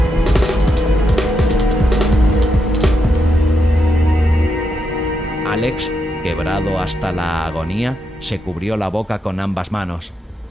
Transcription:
Already playing: G#3 G#4 B4
0.00 D#4
0.15 D#1
0.21 A#4 F#5
0.26 G#1, snare, closed hi-hat
0.35 kick, snare, closed hi-hat
0.42 snare
0.47 snare, closed hi-hat
0.53 G#1, closed hi-hat
0.60 closed hi-hat
0.68 kick, closed hi-hat
0.77 closed hi-hat
0.89 G#1
1.09 F#1, kick, closed hi-hat
1.18 snare
1.39 kick, snare
1.51 D#1, closed hi-hat
1.60 closed hi-hat
1.71 closed hi-hat
1.80 D#1, kick
1.92 G#1, snare, closed hi-hat
2.01 snare, closed hi-hat
2.12 kick, closed hi-hat
2.22 G#1
2.42 closed hi-hat
2.54 kick
2.75 closed hi-hat
2.81 snare, closed hi-hat
2.84 kick, closed hi-hat
2.88 closed hi-hat
3.04 D#2 D#3, kick
3.11 D#4
3.39 F#4
3.44 A#4
3.51 A#5

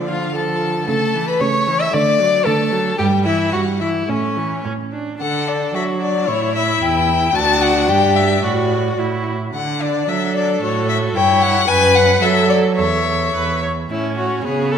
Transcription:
Already playing: D3 F3
0.08 F4 F5
0.34 F3 A4 A5
0.87 C#3 A3 A4 A5
1.15 E3
1.28 B4 B5
1.41 C#3 A3 C#5 C#6
1.68 E3
1.80 E5 E6
1.93 D3 A3 D5 D6
2.19 F#3
2.45 D3 A3 A4 A5
2.72 F#3
2.98 G2 G3 G4 G5
3.25 E3 E4 E5
3.53 G2 G3 F#4 F#5
3.81 E3 E4 E5
4.09 A2 A3 C#4 C#5
4.37 E3
4.65 A2 C#4
4.92 D4
5.20 D3 D4 A4 F#5
5.48 D5
5.75 F#3 F#4 E5
6.01 D5
6.27 A2 E4 C#5
6.55 E5
6.82 E2 G5
7.35 D2 D4 F#4 A5
7.62 F#5
7.89 G2 G4 G5
8.16 E5
8.44 A2 F#4 D5
8.99 A2 E4
9.54 D3 D4 F#5
9.82 D5
10.09 F#3 A4 E5
10.36 D5
10.62 A2 F#4 C#5
10.89 E5
11.15 G2 E4 C#5 G5
11.42 F#5
11.68 F#2 B4 G#5
11.95 F#5
12.22 F#3 A4 E5
12.49 D5
12.77 E2 A4 C#5 E5
13.35 E2 B4
13.62 C#5
13.90 A2 C#4 E4
14.17 F#4 C#5
14.44 C#3 B3 G#4 C#5
14.71 A4 C#5

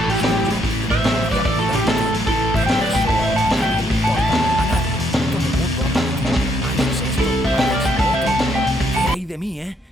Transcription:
0.06 A1 A2 E3 G4, open hi-hat
0.13 E4
0.20 A1 A2 F#3 E4 G4, snare, open hi-hat
0.47 A1 A2 F#3, open hi-hat
0.61 A1 A2 E3, kick, open hi-hat
0.88 A1 A2 E3 C5 E5, kick, open hi-hat
1.03 A1 A2 F#3, snare, open hi-hat
1.30 A2 F#3 B4 D5, kick, open hi-hat
1.43 A1 A2 E3 D5, kick, open hi-hat
1.47 A4
1.59 F#4 A4
1.71 A1 A2 E3 E4 G4, open hi-hat
1.85 A1 A2 F#3 E4 A4, snare, open hi-hat
2.12 A1 A2 F#3, open hi-hat
2.26 A1 A2 E3 E4 A4, kick, open hi-hat
2.53 A1 A2 E3 C5 E5, kick, open hi-hat
2.66 A2 F#3 E5 G5, snare, open hi-hat
2.81 B4 D5
2.93 A1 A2 F#3 E5 G5, kick, open hi-hat
3.07 A1 A2 E3 E5 A5, kick, open hi-hat
3.19 E5
3.24 C5
3.33 A1 A2 E3 F#5 A5
3.38 open hi-hat
3.47 A1 A2 F#3, open hi-hat
3.51 snare
3.62 E5 G5
3.74 A1 A2 F#3
3.78 open hi-hat
3.89 A1 A2 E3, kick, open hi-hat
4.04 F#5 A5
4.15 A1 A2 E3 E5 A5, kick, open hi-hat
4.29 D#2 A2 F#3, snare, open hi-hat
4.56 A2 F#3, kick, open hi-hat
4.70 E1 E2 B2, kick, open hi-hat
4.97 E1 E2 B2, open hi-hat
5.12 E1 E2 C#3, snare, open hi-hat
5.38 E1 E2 C#3, open hi-hat
5.52 E1 E2 B2, kick, open hi-hat
5.81 E1 E2 B2, kick, open hi-hat
5.93 E2 C#3, snare, open hi-hat
6.21 B1 E2 C#3
6.25 snare
6.32 C3 G3, snare
6.36 C2, kick, open hi-hat
6.61 C2 C3 G3, open hi-hat
6.75 C2 C3 A3, snare, open hi-hat
7.02 C2 C3 A3, open hi-hat
7.16 C2 C3 G3 E4 A4, kick, open hi-hat
7.44 C2 C3 G3 C5 E5, kick, open hi-hat
7.58 C2 C3 A3 E5 G5, snare, open hi-hat
7.71 A#4 D5
7.85 C3 A3 E5 G5, kick, open hi-hat
7.99 C2 C3 G3 E5 A5, kick, open hi-hat
8.14 C5 E5
8.25 C2 C3 G3 F#5 A5, open hi-hat
8.38 C2 C3 A3, snare, open hi-hat
8.54 E5 G5
8.65 C2 C3 A3, open hi-hat
8.79 C2 C3 G3, kick, open hi-hat
8.94 F#5 A5
9.07 C2 C3 G3 G5 C6, kick, open hi-hat

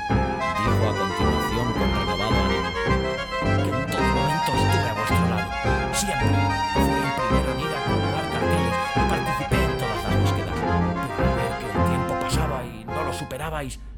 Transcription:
Already playing: G#5
0.09 C2 C3 F3 G#3 C4 G#4
0.40 C5 E5
0.54 C5 D#5
0.65 G1 G2 F3 B3 D4 G4 B4 D5 B5
0.81 A4 C5
0.95 G4 B4
1.09 F4 A4
1.20 D2 D3 F3 B3 D4 G4
1.24 D4
1.36 G4 B4
1.48 A#1 F4 A4
1.55 A1
1.63 A#1 E4 G4
1.69 B1
1.75 C2 C3 F3 G#3 C4 F4 G#4 C6
1.92 G4 A#4
2.07 G#4 C5
2.20 G4 A#4
2.30 C2 C3 F3 G#3 C4 G#4
2.34 G#4 C5
2.48 G4 A#4
2.62 G#4 C5
2.75 A#4 C#5
2.86 C2 C3 E3 G3 C4 G4 C5 C6
2.90 G4
3.03 C5 E5
3.17 C#5 F5
3.31 C5 E5
3.41 G1 G2 E3 G3 C4 G4 E5 G5
3.57 C#5 F5
3.70 A#1 C5 E5
3.77 A1
3.84 A#1 E5 G5
3.90 B1
3.97 C2 C3 D#3 G3 C4 G4 C5 D#5 A#5
4.15 C#5 F5
4.28 D#5 G5
4.42 F5 G#5
4.53 G1 G2 D#3 G3 C4 G4 G5 A#5
4.68 F5 G#5
4.83 D#5 G5
4.96 C5 D#5
5.09 F2 F3 G#3 C4 G4 C5 F5 G#5
5.23 D#5 G5
5.37 F5 G#5
5.51 C#5 F5
5.64 C2 C3 F3 G#3 C4 G4 C5 G5
5.77 F5 G#5
5.92 C#5 F5
6.07 F5 G#5
6.19 G1 G2 C#3 G3 A#3 G4 G5 A#5
6.33 F5 G#5
6.49 D#5 G5
6.62 G5 A#5
6.75 C#2 C#3 G3 A#3 G4 C#5 G#5
6.90 D#5 G5
7.03 C#5 F5
7.18 C5 D#5
7.30 C2 C3 E3 G3 C4 G4 C5 E5 G5
7.46 G#4 C5
7.61 G4 A#4
7.75 F4 G#4
7.85 G1 G2 E3 G3 C4 E4 G4
8.02 C#4 F4
8.14 D#2 E4 G4
8.20 D2
8.27 D#2 G4 A#4
8.33 E2
8.40 F2 F3 G#3 C4 G#4 C5 G#5
8.57 A#4 C#5
8.71 C5 D#5
8.84 C#5 F5
8.96 C2 C3 F3 G#3 C4 G#4 C5
9.12 A#4 C#5
9.26 C5 D#5
9.40 C#5 F5
9.51 C2 C3 E3 G3 C4 G4 C5 E5 G5
9.67 G#4 C5
9.81 G4 A#4
9.95 F4 G#4
10.07 G1 G2 E3 G3 C4 E4 G4
10.23 C#4 F4
10.36 D#2 E4 G4
10.43 D2
10.50 D#2 G4 A#4
10.56 E2
10.62 F2 F3 G#3 C4 G#4 F5
10.66 F4 G#4
10.80 D#4 G4
10.95 C#4 F4
11.09 D#4 G4
11.18 C2 C3 F3 G#3 C4 G#4
11.22 F4 G#4
11.36 G4 A#4
11.50 F4 G#4
11.59 G#4
11.63 D#4 G4
11.75 F2 F3 G#3 C4 F4 G#4
12.31 C2 C3 E3 A#3 C4 G4
12.88 F2 C4 F4 G#4 G#5

